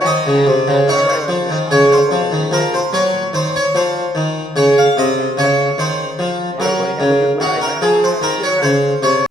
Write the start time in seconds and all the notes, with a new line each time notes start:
0.05 D#3 D#5
0.27 C#3
0.47 C3
0.68 C#3
0.88 D#3 C#5
1.09 C5
1.28 F3
1.49 D#3
1.71 C#3 C#5
1.92 C5
2.11 F3
2.31 D#3
2.51 F3 A#4
2.74 C5
2.93 F#3 C#5
3.33 D#3 C5
3.56 C#5
3.75 F3 C5
4.15 D#3
4.56 C#3 C#5
4.78 F5
4.97 C3 D#5
5.37 C#3 C#5
5.78 D#3 C5
6.19 F3
6.60 F#3 A#4
7.00 C#3
7.40 D#3 F#4
7.61 A#4
7.82 F3 G#4
8.04 C5
8.21 D#3 A#4
8.43 C#5
8.62 C#3 C5
9.03 C3 C#5